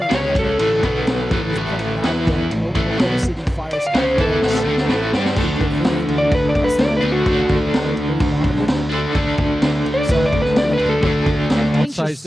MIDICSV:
0, 0, Header, 1, 5, 480
1, 0, Start_track
1, 0, Key_signature, 2, "major"
1, 0, Tempo, 478088
1, 1556, Time_signature, 4, 2, 24, 8
1, 5870, Tempo, 471698
1, 11992, End_track
2, 0, Start_track
2, 0, Title_t, "Electric slide guitar"
2, 0, Program_c, 0, 29
2, 17, Note_on_c, 0, 77, 88
2, 121, Note_off_c, 0, 77, 0
2, 146, Note_on_c, 0, 73, 79
2, 363, Note_off_c, 0, 73, 0
2, 391, Note_on_c, 0, 69, 100
2, 1307, Note_off_c, 0, 69, 0
2, 3745, Note_on_c, 0, 74, 92
2, 3848, Note_off_c, 0, 74, 0
2, 3881, Note_on_c, 0, 77, 95
2, 3977, Note_off_c, 0, 77, 0
2, 3984, Note_on_c, 0, 72, 75
2, 4204, Note_off_c, 0, 72, 0
2, 4226, Note_on_c, 0, 69, 90
2, 5139, Note_off_c, 0, 69, 0
2, 6211, Note_on_c, 0, 74, 95
2, 6357, Note_off_c, 0, 74, 0
2, 6378, Note_on_c, 0, 71, 85
2, 6521, Note_off_c, 0, 71, 0
2, 6524, Note_on_c, 0, 74, 82
2, 6674, Note_off_c, 0, 74, 0
2, 6679, Note_on_c, 0, 71, 75
2, 6832, Note_off_c, 0, 71, 0
2, 6848, Note_on_c, 0, 74, 95
2, 6996, Note_off_c, 0, 74, 0
2, 7009, Note_on_c, 0, 71, 87
2, 7157, Note_off_c, 0, 71, 0
2, 7165, Note_on_c, 0, 66, 92
2, 7626, Note_off_c, 0, 66, 0
2, 10034, Note_on_c, 0, 74, 94
2, 10188, Note_off_c, 0, 74, 0
2, 10213, Note_on_c, 0, 71, 92
2, 10356, Note_on_c, 0, 74, 83
2, 10357, Note_off_c, 0, 71, 0
2, 10508, Note_off_c, 0, 74, 0
2, 10523, Note_on_c, 0, 71, 105
2, 10672, Note_off_c, 0, 71, 0
2, 10684, Note_on_c, 0, 74, 109
2, 10832, Note_off_c, 0, 74, 0
2, 10837, Note_on_c, 0, 71, 84
2, 10989, Note_off_c, 0, 71, 0
2, 11006, Note_on_c, 0, 69, 81
2, 11462, Note_off_c, 0, 69, 0
2, 11992, End_track
3, 0, Start_track
3, 0, Title_t, "Overdriven electric guitar"
3, 0, Program_c, 1, 29
3, 94, Note_on_c, 1, 49, 84
3, 105, Note_on_c, 1, 56, 103
3, 107, Note_on_c, 1, 61, 108
3, 577, Note_off_c, 1, 49, 0
3, 583, Note_off_c, 1, 56, 0
3, 584, Note_off_c, 1, 61, 0
3, 592, Note_on_c, 1, 45, 84
3, 592, Note_on_c, 1, 52, 91
3, 602, Note_on_c, 1, 57, 99
3, 826, Note_off_c, 1, 45, 0
3, 826, Note_off_c, 1, 52, 0
3, 832, Note_off_c, 1, 57, 0
3, 842, Note_on_c, 1, 47, 101
3, 852, Note_on_c, 1, 54, 107
3, 856, Note_on_c, 1, 59, 107
3, 1312, Note_off_c, 1, 47, 0
3, 1318, Note_off_c, 1, 54, 0
3, 1320, Note_off_c, 1, 59, 0
3, 1326, Note_on_c, 1, 45, 90
3, 1337, Note_on_c, 1, 52, 96
3, 1345, Note_on_c, 1, 57, 91
3, 1554, Note_off_c, 1, 45, 0
3, 1560, Note_off_c, 1, 52, 0
3, 1564, Note_off_c, 1, 57, 0
3, 1578, Note_on_c, 1, 45, 93
3, 1585, Note_on_c, 1, 52, 100
3, 1593, Note_on_c, 1, 57, 100
3, 2040, Note_off_c, 1, 52, 0
3, 2041, Note_off_c, 1, 45, 0
3, 2049, Note_off_c, 1, 57, 0
3, 2052, Note_on_c, 1, 52, 81
3, 2060, Note_on_c, 1, 59, 95
3, 2062, Note_on_c, 1, 64, 106
3, 2516, Note_off_c, 1, 52, 0
3, 2520, Note_on_c, 1, 45, 67
3, 2522, Note_off_c, 1, 59, 0
3, 2524, Note_off_c, 1, 64, 0
3, 2531, Note_on_c, 1, 52, 65
3, 2711, Note_off_c, 1, 45, 0
3, 2717, Note_off_c, 1, 52, 0
3, 2763, Note_on_c, 1, 45, 91
3, 2768, Note_on_c, 1, 52, 98
3, 2776, Note_on_c, 1, 57, 105
3, 2986, Note_off_c, 1, 45, 0
3, 2990, Note_on_c, 1, 47, 88
3, 2996, Note_off_c, 1, 52, 0
3, 3000, Note_off_c, 1, 57, 0
3, 3002, Note_on_c, 1, 54, 94
3, 3014, Note_on_c, 1, 59, 111
3, 3227, Note_off_c, 1, 47, 0
3, 3233, Note_off_c, 1, 54, 0
3, 3239, Note_off_c, 1, 59, 0
3, 3957, Note_on_c, 1, 49, 91
3, 3973, Note_on_c, 1, 56, 103
3, 3978, Note_on_c, 1, 61, 110
3, 4190, Note_off_c, 1, 49, 0
3, 4195, Note_on_c, 1, 52, 104
3, 4198, Note_off_c, 1, 56, 0
3, 4200, Note_off_c, 1, 61, 0
3, 4210, Note_on_c, 1, 59, 85
3, 4221, Note_on_c, 1, 64, 104
3, 4428, Note_off_c, 1, 52, 0
3, 4436, Note_off_c, 1, 59, 0
3, 4437, Note_on_c, 1, 45, 89
3, 4441, Note_off_c, 1, 64, 0
3, 4453, Note_on_c, 1, 52, 89
3, 4461, Note_on_c, 1, 57, 103
3, 4667, Note_off_c, 1, 57, 0
3, 4668, Note_off_c, 1, 45, 0
3, 4672, Note_on_c, 1, 50, 102
3, 4675, Note_off_c, 1, 52, 0
3, 4679, Note_on_c, 1, 57, 107
3, 4689, Note_on_c, 1, 62, 102
3, 4906, Note_off_c, 1, 50, 0
3, 4909, Note_off_c, 1, 57, 0
3, 4910, Note_on_c, 1, 45, 89
3, 4914, Note_off_c, 1, 62, 0
3, 4921, Note_on_c, 1, 52, 92
3, 4922, Note_on_c, 1, 57, 92
3, 5144, Note_off_c, 1, 45, 0
3, 5149, Note_off_c, 1, 52, 0
3, 5150, Note_off_c, 1, 57, 0
3, 5156, Note_on_c, 1, 55, 92
3, 5168, Note_on_c, 1, 62, 106
3, 5175, Note_on_c, 1, 67, 102
3, 5360, Note_on_c, 1, 50, 87
3, 5384, Note_off_c, 1, 55, 0
3, 5388, Note_on_c, 1, 57, 87
3, 5392, Note_off_c, 1, 62, 0
3, 5396, Note_off_c, 1, 67, 0
3, 5411, Note_on_c, 1, 62, 94
3, 7047, Note_off_c, 1, 62, 0
3, 7051, Note_on_c, 1, 62, 87
3, 7075, Note_off_c, 1, 57, 0
3, 7080, Note_on_c, 1, 57, 84
3, 7093, Note_off_c, 1, 50, 0
3, 7097, Note_on_c, 1, 50, 73
3, 7284, Note_off_c, 1, 50, 0
3, 7288, Note_on_c, 1, 50, 87
3, 7313, Note_off_c, 1, 57, 0
3, 7317, Note_on_c, 1, 57, 79
3, 7339, Note_off_c, 1, 62, 0
3, 7343, Note_on_c, 1, 62, 89
3, 8966, Note_off_c, 1, 62, 0
3, 8970, Note_on_c, 1, 62, 99
3, 8994, Note_off_c, 1, 57, 0
3, 8998, Note_on_c, 1, 57, 79
3, 9009, Note_off_c, 1, 50, 0
3, 9013, Note_on_c, 1, 50, 66
3, 9207, Note_off_c, 1, 50, 0
3, 9211, Note_on_c, 1, 50, 87
3, 9238, Note_off_c, 1, 57, 0
3, 9242, Note_on_c, 1, 57, 91
3, 9260, Note_off_c, 1, 62, 0
3, 9264, Note_on_c, 1, 62, 104
3, 10878, Note_off_c, 1, 62, 0
3, 10884, Note_off_c, 1, 50, 0
3, 10891, Note_on_c, 1, 62, 83
3, 10916, Note_off_c, 1, 57, 0
3, 10920, Note_on_c, 1, 57, 89
3, 10939, Note_on_c, 1, 50, 77
3, 11122, Note_off_c, 1, 50, 0
3, 11125, Note_off_c, 1, 62, 0
3, 11134, Note_on_c, 1, 50, 86
3, 11160, Note_off_c, 1, 57, 0
3, 11164, Note_on_c, 1, 57, 97
3, 11184, Note_on_c, 1, 62, 100
3, 11992, Note_off_c, 1, 50, 0
3, 11992, Note_off_c, 1, 57, 0
3, 11992, Note_off_c, 1, 62, 0
3, 11992, End_track
4, 0, Start_track
4, 0, Title_t, "Picked electric bass"
4, 0, Program_c, 2, 34
4, 115, Note_on_c, 2, 37, 97
4, 562, Note_off_c, 2, 37, 0
4, 600, Note_on_c, 2, 33, 90
4, 821, Note_off_c, 2, 33, 0
4, 832, Note_on_c, 2, 35, 101
4, 1281, Note_off_c, 2, 35, 0
4, 1319, Note_on_c, 2, 33, 91
4, 1542, Note_off_c, 2, 33, 0
4, 1555, Note_on_c, 2, 33, 98
4, 2003, Note_off_c, 2, 33, 0
4, 2048, Note_on_c, 2, 40, 94
4, 2490, Note_off_c, 2, 40, 0
4, 2521, Note_on_c, 2, 33, 78
4, 2743, Note_off_c, 2, 33, 0
4, 2763, Note_on_c, 2, 33, 96
4, 2984, Note_off_c, 2, 33, 0
4, 3008, Note_on_c, 2, 35, 97
4, 3227, Note_off_c, 2, 35, 0
4, 3962, Note_on_c, 2, 37, 100
4, 4183, Note_off_c, 2, 37, 0
4, 4201, Note_on_c, 2, 40, 96
4, 4422, Note_off_c, 2, 40, 0
4, 4440, Note_on_c, 2, 33, 89
4, 4661, Note_off_c, 2, 33, 0
4, 4679, Note_on_c, 2, 38, 102
4, 4899, Note_off_c, 2, 38, 0
4, 4912, Note_on_c, 2, 33, 105
4, 5135, Note_off_c, 2, 33, 0
4, 5159, Note_on_c, 2, 43, 94
4, 5378, Note_off_c, 2, 43, 0
4, 5388, Note_on_c, 2, 38, 102
4, 5575, Note_off_c, 2, 38, 0
4, 5628, Note_on_c, 2, 38, 93
4, 5814, Note_off_c, 2, 38, 0
4, 5873, Note_on_c, 2, 38, 92
4, 6059, Note_off_c, 2, 38, 0
4, 6112, Note_on_c, 2, 38, 86
4, 6298, Note_off_c, 2, 38, 0
4, 6353, Note_on_c, 2, 38, 88
4, 6539, Note_off_c, 2, 38, 0
4, 6593, Note_on_c, 2, 38, 93
4, 6780, Note_off_c, 2, 38, 0
4, 6825, Note_on_c, 2, 38, 94
4, 7015, Note_off_c, 2, 38, 0
4, 7070, Note_on_c, 2, 38, 95
4, 7258, Note_off_c, 2, 38, 0
4, 7309, Note_on_c, 2, 38, 98
4, 7497, Note_off_c, 2, 38, 0
4, 7547, Note_on_c, 2, 38, 91
4, 7737, Note_off_c, 2, 38, 0
4, 7792, Note_on_c, 2, 38, 93
4, 7979, Note_off_c, 2, 38, 0
4, 8033, Note_on_c, 2, 38, 92
4, 8220, Note_off_c, 2, 38, 0
4, 8268, Note_on_c, 2, 38, 86
4, 8457, Note_off_c, 2, 38, 0
4, 8513, Note_on_c, 2, 35, 101
4, 8700, Note_off_c, 2, 35, 0
4, 8758, Note_on_c, 2, 38, 91
4, 9129, Note_off_c, 2, 38, 0
4, 9228, Note_on_c, 2, 38, 105
4, 9416, Note_off_c, 2, 38, 0
4, 9468, Note_on_c, 2, 38, 85
4, 9656, Note_off_c, 2, 38, 0
4, 9708, Note_on_c, 2, 38, 93
4, 9896, Note_off_c, 2, 38, 0
4, 9947, Note_on_c, 2, 38, 84
4, 10135, Note_off_c, 2, 38, 0
4, 10193, Note_on_c, 2, 38, 88
4, 10379, Note_off_c, 2, 38, 0
4, 10431, Note_on_c, 2, 38, 93
4, 10617, Note_off_c, 2, 38, 0
4, 10653, Note_on_c, 2, 38, 92
4, 10845, Note_off_c, 2, 38, 0
4, 10900, Note_on_c, 2, 38, 94
4, 11090, Note_off_c, 2, 38, 0
4, 11142, Note_on_c, 2, 38, 100
4, 11330, Note_off_c, 2, 38, 0
4, 11378, Note_on_c, 2, 38, 95
4, 11568, Note_off_c, 2, 38, 0
4, 11635, Note_on_c, 2, 38, 96
4, 11818, Note_off_c, 2, 38, 0
4, 11862, Note_on_c, 2, 38, 97
4, 11992, Note_off_c, 2, 38, 0
4, 11992, End_track
5, 0, Start_track
5, 0, Title_t, "Drums"
5, 109, Note_on_c, 9, 51, 98
5, 113, Note_on_c, 9, 38, 93
5, 209, Note_off_c, 9, 51, 0
5, 213, Note_off_c, 9, 38, 0
5, 354, Note_on_c, 9, 36, 96
5, 361, Note_on_c, 9, 51, 89
5, 455, Note_off_c, 9, 36, 0
5, 462, Note_off_c, 9, 51, 0
5, 595, Note_on_c, 9, 51, 117
5, 695, Note_off_c, 9, 51, 0
5, 835, Note_on_c, 9, 36, 91
5, 836, Note_on_c, 9, 51, 78
5, 936, Note_off_c, 9, 36, 0
5, 936, Note_off_c, 9, 51, 0
5, 1074, Note_on_c, 9, 51, 93
5, 1078, Note_on_c, 9, 38, 122
5, 1174, Note_off_c, 9, 51, 0
5, 1178, Note_off_c, 9, 38, 0
5, 1316, Note_on_c, 9, 51, 74
5, 1317, Note_on_c, 9, 36, 103
5, 1416, Note_off_c, 9, 51, 0
5, 1417, Note_off_c, 9, 36, 0
5, 1561, Note_on_c, 9, 51, 86
5, 1661, Note_off_c, 9, 51, 0
5, 1797, Note_on_c, 9, 51, 80
5, 1897, Note_off_c, 9, 51, 0
5, 2042, Note_on_c, 9, 51, 97
5, 2046, Note_on_c, 9, 38, 100
5, 2143, Note_off_c, 9, 51, 0
5, 2147, Note_off_c, 9, 38, 0
5, 2281, Note_on_c, 9, 36, 101
5, 2287, Note_on_c, 9, 51, 79
5, 2291, Note_on_c, 9, 38, 37
5, 2382, Note_off_c, 9, 36, 0
5, 2387, Note_off_c, 9, 51, 0
5, 2391, Note_off_c, 9, 38, 0
5, 2520, Note_on_c, 9, 51, 100
5, 2620, Note_off_c, 9, 51, 0
5, 2762, Note_on_c, 9, 51, 76
5, 2763, Note_on_c, 9, 36, 94
5, 2862, Note_off_c, 9, 51, 0
5, 2863, Note_off_c, 9, 36, 0
5, 3006, Note_on_c, 9, 51, 103
5, 3010, Note_on_c, 9, 38, 121
5, 3106, Note_off_c, 9, 51, 0
5, 3110, Note_off_c, 9, 38, 0
5, 3243, Note_on_c, 9, 36, 81
5, 3245, Note_on_c, 9, 51, 72
5, 3344, Note_off_c, 9, 36, 0
5, 3346, Note_off_c, 9, 51, 0
5, 3370, Note_on_c, 9, 38, 34
5, 3470, Note_off_c, 9, 38, 0
5, 3482, Note_on_c, 9, 36, 103
5, 3483, Note_on_c, 9, 51, 96
5, 3583, Note_off_c, 9, 36, 0
5, 3584, Note_off_c, 9, 51, 0
5, 3722, Note_on_c, 9, 51, 85
5, 3823, Note_off_c, 9, 51, 0
5, 3959, Note_on_c, 9, 51, 105
5, 3963, Note_on_c, 9, 38, 110
5, 4060, Note_off_c, 9, 51, 0
5, 4064, Note_off_c, 9, 38, 0
5, 4198, Note_on_c, 9, 51, 87
5, 4199, Note_on_c, 9, 36, 102
5, 4298, Note_off_c, 9, 51, 0
5, 4299, Note_off_c, 9, 36, 0
5, 4437, Note_on_c, 9, 38, 75
5, 4538, Note_off_c, 9, 38, 0
5, 4552, Note_on_c, 9, 38, 63
5, 4652, Note_off_c, 9, 38, 0
5, 4791, Note_on_c, 9, 38, 75
5, 4892, Note_off_c, 9, 38, 0
5, 4910, Note_on_c, 9, 38, 94
5, 5010, Note_off_c, 9, 38, 0
5, 5151, Note_on_c, 9, 38, 98
5, 5252, Note_off_c, 9, 38, 0
5, 5276, Note_on_c, 9, 38, 81
5, 5376, Note_off_c, 9, 38, 0
5, 5383, Note_on_c, 9, 49, 98
5, 5383, Note_on_c, 9, 57, 67
5, 5387, Note_on_c, 9, 36, 95
5, 5484, Note_off_c, 9, 49, 0
5, 5484, Note_off_c, 9, 57, 0
5, 5487, Note_off_c, 9, 36, 0
5, 5627, Note_on_c, 9, 36, 86
5, 5630, Note_on_c, 9, 57, 64
5, 5728, Note_off_c, 9, 36, 0
5, 5731, Note_off_c, 9, 57, 0
5, 5751, Note_on_c, 9, 38, 34
5, 5852, Note_off_c, 9, 38, 0
5, 5868, Note_on_c, 9, 57, 72
5, 5872, Note_on_c, 9, 38, 116
5, 5969, Note_off_c, 9, 57, 0
5, 5973, Note_off_c, 9, 38, 0
5, 6112, Note_on_c, 9, 57, 74
5, 6214, Note_off_c, 9, 57, 0
5, 6348, Note_on_c, 9, 36, 125
5, 6349, Note_on_c, 9, 57, 84
5, 6450, Note_off_c, 9, 36, 0
5, 6451, Note_off_c, 9, 57, 0
5, 6588, Note_on_c, 9, 36, 92
5, 6589, Note_on_c, 9, 57, 70
5, 6690, Note_off_c, 9, 36, 0
5, 6691, Note_off_c, 9, 57, 0
5, 6826, Note_on_c, 9, 57, 90
5, 6830, Note_on_c, 9, 38, 109
5, 6927, Note_off_c, 9, 57, 0
5, 6931, Note_off_c, 9, 38, 0
5, 7068, Note_on_c, 9, 57, 64
5, 7170, Note_off_c, 9, 57, 0
5, 7308, Note_on_c, 9, 57, 82
5, 7309, Note_on_c, 9, 36, 111
5, 7410, Note_off_c, 9, 57, 0
5, 7411, Note_off_c, 9, 36, 0
5, 7544, Note_on_c, 9, 57, 72
5, 7549, Note_on_c, 9, 36, 95
5, 7646, Note_off_c, 9, 57, 0
5, 7651, Note_off_c, 9, 36, 0
5, 7794, Note_on_c, 9, 57, 82
5, 7798, Note_on_c, 9, 38, 113
5, 7896, Note_off_c, 9, 57, 0
5, 7900, Note_off_c, 9, 38, 0
5, 8030, Note_on_c, 9, 57, 71
5, 8132, Note_off_c, 9, 57, 0
5, 8266, Note_on_c, 9, 57, 96
5, 8269, Note_on_c, 9, 36, 120
5, 8368, Note_off_c, 9, 57, 0
5, 8371, Note_off_c, 9, 36, 0
5, 8510, Note_on_c, 9, 36, 90
5, 8510, Note_on_c, 9, 57, 72
5, 8612, Note_off_c, 9, 36, 0
5, 8612, Note_off_c, 9, 57, 0
5, 8634, Note_on_c, 9, 38, 33
5, 8736, Note_off_c, 9, 38, 0
5, 8753, Note_on_c, 9, 57, 90
5, 8757, Note_on_c, 9, 38, 110
5, 8854, Note_off_c, 9, 57, 0
5, 8858, Note_off_c, 9, 38, 0
5, 8994, Note_on_c, 9, 57, 62
5, 9095, Note_off_c, 9, 57, 0
5, 9232, Note_on_c, 9, 36, 101
5, 9234, Note_on_c, 9, 57, 75
5, 9334, Note_off_c, 9, 36, 0
5, 9336, Note_off_c, 9, 57, 0
5, 9461, Note_on_c, 9, 57, 62
5, 9468, Note_on_c, 9, 36, 90
5, 9563, Note_off_c, 9, 57, 0
5, 9570, Note_off_c, 9, 36, 0
5, 9707, Note_on_c, 9, 57, 84
5, 9711, Note_on_c, 9, 38, 114
5, 9809, Note_off_c, 9, 57, 0
5, 9813, Note_off_c, 9, 38, 0
5, 9954, Note_on_c, 9, 57, 72
5, 10056, Note_off_c, 9, 57, 0
5, 10188, Note_on_c, 9, 36, 114
5, 10189, Note_on_c, 9, 57, 92
5, 10290, Note_off_c, 9, 36, 0
5, 10291, Note_off_c, 9, 57, 0
5, 10428, Note_on_c, 9, 36, 82
5, 10429, Note_on_c, 9, 57, 68
5, 10529, Note_off_c, 9, 36, 0
5, 10530, Note_off_c, 9, 57, 0
5, 10553, Note_on_c, 9, 38, 31
5, 10655, Note_off_c, 9, 38, 0
5, 10666, Note_on_c, 9, 57, 90
5, 10671, Note_on_c, 9, 38, 119
5, 10768, Note_off_c, 9, 57, 0
5, 10772, Note_off_c, 9, 38, 0
5, 10903, Note_on_c, 9, 57, 64
5, 11005, Note_off_c, 9, 57, 0
5, 11138, Note_on_c, 9, 57, 78
5, 11143, Note_on_c, 9, 36, 91
5, 11240, Note_off_c, 9, 57, 0
5, 11245, Note_off_c, 9, 36, 0
5, 11381, Note_on_c, 9, 36, 87
5, 11381, Note_on_c, 9, 57, 68
5, 11483, Note_off_c, 9, 36, 0
5, 11483, Note_off_c, 9, 57, 0
5, 11620, Note_on_c, 9, 57, 85
5, 11624, Note_on_c, 9, 38, 101
5, 11722, Note_off_c, 9, 57, 0
5, 11726, Note_off_c, 9, 38, 0
5, 11866, Note_on_c, 9, 57, 79
5, 11967, Note_off_c, 9, 57, 0
5, 11992, End_track
0, 0, End_of_file